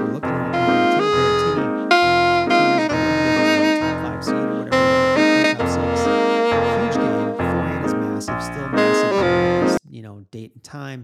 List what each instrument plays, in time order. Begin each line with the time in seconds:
0.23 upright piano F1 F2
0.53 tenor saxophone F4
0.67 upright piano G#3 A#3 C4 D#4
1.00 tenor saxophone G#4
1.13 upright piano F1
1.56 upright piano G#3 A#3 C4 D#4
1.91 tenor saxophone F4
2.02 upright piano F1
2.46 upright piano G#3 A#3 C4 D#4
2.50 tenor saxophone F4
2.79 tenor saxophone D#4
2.89 upright piano F1, tenor saxophone D4
2.93 tenor saxophone D#4
3.36 upright piano G#3 A#3 C4 D#4
3.81 upright piano F1
4.26 upright piano G#3 A#3 C4 D#4
4.71 upright piano F1, tenor saxophone C4
5.15 upright piano G#3 A#3 C4 D#4, tenor saxophone D#4
5.44 tenor saxophone D#4
5.59 upright piano F1 F2, tenor saxophone A#3
6.05 upright piano G#3 A#3 C4 D#4
6.51 upright piano F1 F2
6.95 upright piano G#3 A#3 C4 D#4
7.39 upright piano F1 F2
7.83 upright piano G#3 A#3 C4 D#4
8.28 upright piano A#1
8.72 upright piano G#3 A#3 C4 D#4
8.77 tenor saxophone G#3
9.12 tenor saxophone G3
9.18 upright piano F1
9.22 tenor saxophone F3
9.61 upright piano G#3 A#3 C4 D#4